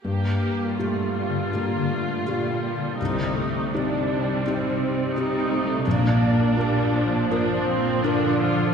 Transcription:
<<
  \new Staff \with { instrumentName = "Felt piano" } { \time 4/4 \key g \minor \tempo 4 = 82 g,4 <bes f' g'>4 <bes f' g'>4 <bes f' g'>4 | c,4 <c' ees' g'>4 <c' ees' g'>4 <c' ees' g'>4 | bes,,4 <d' f' bes'>4 <d' f' bes'>4 <d' f' bes'>4 | }
  \new Staff \with { instrumentName = "Harp" } { \time 4/4 \key g \minor \tuplet 3/2 { g,8 bes8 g'8 f'8 bes8 d8 bes8 d8 g'8 f'8 bes8 d8 } | \tuplet 3/2 { c8 c'8 g'8 ees'8 c'8 g8 c'8 g8 g'8 ees'8 c'8 g8 } | \tuplet 3/2 { bes,8 d'8 bes'8 f'8 d'8 f8 d'8 f8 bes'8 f'8 d'8 f8 } | }
  \new Staff \with { instrumentName = "Viola section" } { \time 4/4 \key g \minor << { g'4 f'2. | ees'4 d'4 c'4 ees'4 | d'2 d'8 c'8 d'8 f'8 | } \\ { bes4 a8 g8 bes8 a8 g4 | g8 a8 g2 g8 a8 | bes4 g8 f4. f4 | } >> }
  \new Staff \with { instrumentName = "Cello section" } { \clef bass \time 4/4 \key g \minor g,2. bes,4 | c1 | bes,2. d4 | }
>>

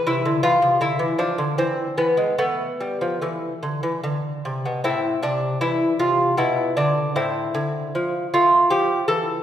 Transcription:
<<
  \new Staff \with { instrumentName = "Lute" } { \time 3/4 \key a \minor \tempo 4 = 77 << { e'8 f'8 e'8 d'8 c'8 b8 | b4 a4 r4 | e'8 d'8 e'8 f'8 e'8 d'8 | e'4. f'8 g'8 a'8 | } \\ { r2. | r2. | c'2 b4 | c'2. | } >> }
  \new Staff \with { instrumentName = "Lute" } { \clef bass \time 3/4 \key a \minor c16 d16 e16 c16 d16 e16 f16 d16 e8 e16 gis16 | a8 g16 f16 e8 d16 e16 d8 c16 b,16 | a,8 c8 e8 c8 b,8 d8 | a,8 d8 f8 a8 f8 e8 | }
>>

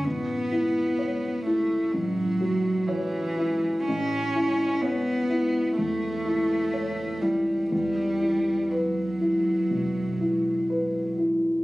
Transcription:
<<
  \new Staff \with { instrumentName = "Upright piano" } { \time 4/4 \key e \dorian \tempo 4 = 62 a,,8 e'8 cis''8 e'8 a,,8 fis8 cis''8 e'8 | a,,8 e'8 cis''8 e'8 e,8 e'8 cis''8 e'8 | e,8 e'8 b'8 e'8 b,8 e'8 b'8 e'8 | }
  \new Staff \with { instrumentName = "Cello" } { \clef bass \time 4/4 \key e \dorian b4. a8 fis4 e4 | cis'4 b4 a4. g8 | g4 fis2~ fis8 r8 | }
>>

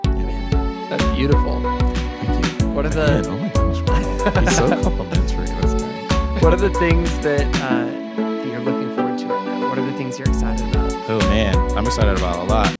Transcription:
<<
  \new Staff \with { instrumentName = "Steel pan" } { \time 4/4 \key fis \phrygian \tempo 4 = 94 r8. a'16 r8 cis''16 r16 b'16 r16 b'16 r4 r16 | r8. a'16 r8 cis''16 r16 b'16 r16 b'16 r16 g'8. r16 | r8. a'16 r8 cis''16 r16 b'16 r16 b'16 r4 r16 | r8. a'16 r8 a'16 r16 g'16 r16 b'16 r16 b'8. r16 |
r8. a'16 r8 cis''16 r16 b'16 r16 b'16 r4 r16 | }
  \new Staff \with { instrumentName = "String section" } { \time 4/4 \key fis \phrygian <fis cis' a'>2 <b d' fis'>2 | <a cis' e'>2 <g d' b'>2 | <fis cis' a'>2 <b d' fis'>2 | <a cis' e'>2 <g d' b'>2 |
<fis cis' a'>2 <b d' fis'>2 | }
  \new Staff \with { instrumentName = "Synth stab" } { \time 4/4 \key fis \phrygian <a cis' fis'>8. <a cis' fis'>16 r8 <a cis' fis'>16 r16 <b d' fis'>8. <b d' fis'>8. <b d' fis'>8 | <a cis' e'>8. <a cis' e'>16 r8 <a cis' e'>16 r16 <b d' g'>8. <b d' g'>16 r16 <b d' g'>16 r8 | <a cis' fis'>8. <a cis' fis'>16 r8 <a cis' fis'>16 r16 <b d' fis'>8. <b d' fis'>8. <b d' fis'>8 | <a cis' e'>8. <a cis' e'>16 r8 <a cis' e'>16 r16 <b d' g'>8. <b d' g'>16 r16 <b d' g'>16 r8 |
<a cis' fis'>8. <a cis' fis'>16 r8 <a cis' fis'>16 r16 <b d' fis'>8. <b d' fis'>8. <b d' fis'>8 | }
  \new Staff \with { instrumentName = "808-style bass" } { \clef bass \time 4/4 \key fis \phrygian fis,,8. fis,,16 r8 cis,8 b,,8. b,,8 r16 a,,16 r16 | a,,8. a,,16 r8 e,8 g,,8. g,,8 r16 fis,,16 r16 | fis,,8. fis,,16 r8 cis,8 b,,8. b,,8 r16 a,,16 r16 | r1 |
fis,,8. fis,,16 r8 cis,8 b,,8. b,,8 r16 a,,16 r16 | }
  \new DrumStaff \with { instrumentName = "Drums" } \drummode { \time 4/4 bd8. bd16 r8 <bd ss sn>8 bd8. <bd ss>16 sn8. <ss sn>16 | <hh bd>8 hh16 bd16 hh8 <hh bd>8 <hh bd>16 hh16 hh16 <bd ss>16 <hh ss sn>16 hh16 hh8 | <hh bd>8 hh16 bd16 hh8 <hh bd ss sn>8 <hh bd>16 hh16 hh16 <bd ss>16 <hh sn>16 hh16 hh16 <ss sn>16 | r4 r4 r4 r4 |
<hh bd>8 hh16 bd16 hh8 <hh bd ss sn>8 <hh bd>16 hh16 hh16 <bd ss>16 <hh sn>16 hh16 hh16 <ss sn>16 | }
>>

